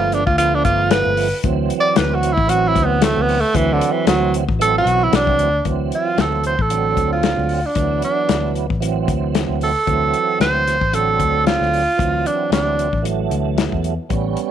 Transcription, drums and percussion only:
0.12 closed hi-hat
0.27 kick
0.38 closed hi-hat
0.65 kick, closed hi-hat
0.91 snare, closed hi-hat
1.17 open hi-hat
1.44 kick, closed hi-hat
1.70 closed hi-hat
1.96 snare, closed hi-hat
2.23 closed hi-hat
2.38 kick
2.49 closed hi-hat
2.76 kick, closed hi-hat
3.02 snare, closed hi-hat
3.29 open hi-hat
3.55 kick, closed hi-hat
3.81 closed hi-hat
4.07 snare, closed hi-hat
4.34 closed hi-hat
4.49 kick
4.61 closed hi-hat
4.87 closed hi-hat
5.13 snare, closed hi-hat
5.27 kick
5.39 closed hi-hat
5.65 kick, closed hi-hat
5.92 closed hi-hat
6.18 snare, closed hi-hat
6.44 closed hi-hat
6.59 kick
6.70 closed hi-hat
6.97 kick, closed hi-hat
7.23 snare, closed hi-hat
7.49 open hi-hat
7.75 kick, closed hi-hat
8.02 closed hi-hat
8.29 snare, closed hi-hat
8.55 closed hi-hat
8.70 kick
8.82 closed hi-hat
9.08 kick, closed hi-hat
9.35 snare, closed hi-hat
9.61 open hi-hat
9.87 kick, closed hi-hat
10.14 closed hi-hat
10.41 snare, closed hi-hat
10.67 snare, closed hi-hat
10.81 kick
10.93 closed hi-hat
11.20 kick, closed hi-hat
11.47 snare, closed hi-hat
11.62 snare
11.73 open hi-hat
11.99 kick, closed hi-hat
12.26 closed hi-hat
12.52 snare, closed hi-hat
12.79 closed hi-hat
12.93 kick
13.05 closed hi-hat
13.31 closed hi-hat
13.58 snare, closed hi-hat
13.72 kick
13.84 closed hi-hat
14.10 kick, closed hi-hat
14.37 closed hi-hat

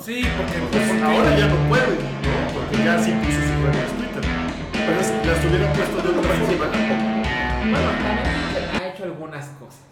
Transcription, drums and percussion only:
0.23 kick, ride
0.48 ride
0.73 snare, ride
0.98 ride
1.24 kick, ride
1.49 kick, ride
1.74 snare, ride
2.00 ride
2.24 kick, ride
2.49 ride
2.74 snare, ride
2.98 ride
3.23 kick, ride
3.48 kick, ride
3.73 snare, ride
3.99 ride
4.23 kick, ride
4.48 ride
4.74 snare, ride
4.99 ride
5.24 kick, ride
5.49 kick, ride
5.63 snare
5.74 snare, ride
5.99 ride
6.12 snare
6.23 kick, ride
6.49 ride
6.74 snare, ride
6.99 ride
7.24 kick, ride
7.50 kick, ride
7.75 snare, ride
8.00 ride
8.25 kick, crash
8.50 ride
8.74 snare, ride

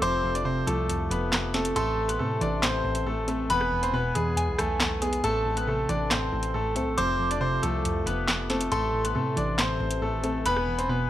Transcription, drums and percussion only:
0.02 closed hi-hat
0.35 closed hi-hat
0.67 closed hi-hat
0.89 closed hi-hat
1.11 closed hi-hat
1.33 snare, clap
1.54 snare, closed hi-hat
1.65 closed hi-hat
1.76 closed hi-hat
2.09 closed hi-hat
2.41 closed hi-hat
2.63 snare, clap, closed hi-hat
2.95 closed hi-hat
3.28 closed hi-hat
3.50 closed hi-hat
3.61 cross-stick
3.83 closed hi-hat
4.15 closed hi-hat
4.37 closed hi-hat
4.59 cross-stick, closed hi-hat
4.80 snare, clap
5.02 closed hi-hat
5.13 closed hi-hat
5.24 closed hi-hat
5.57 closed hi-hat
5.89 closed hi-hat
6.11 snare, clap, closed hi-hat
6.43 closed hi-hat
6.76 closed hi-hat
6.98 closed hi-hat
7.31 closed hi-hat
7.63 closed hi-hat
7.85 closed hi-hat
8.07 closed hi-hat
8.28 snare, clap
8.50 snare, closed hi-hat
8.61 closed hi-hat
8.72 closed hi-hat
9.05 closed hi-hat
9.37 closed hi-hat
9.59 snare, clap, closed hi-hat
9.91 closed hi-hat
10.24 closed hi-hat
10.46 closed hi-hat
10.56 cross-stick
10.79 closed hi-hat

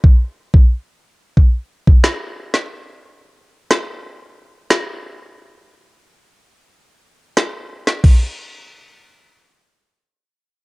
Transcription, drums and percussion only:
0.04 kick
0.54 kick
1.37 kick
1.87 kick
2.04 cross-stick, snare
2.54 snare
3.70 cross-stick, snare
4.70 cross-stick, snare
7.37 cross-stick, snare
7.87 snare
8.04 kick, crash

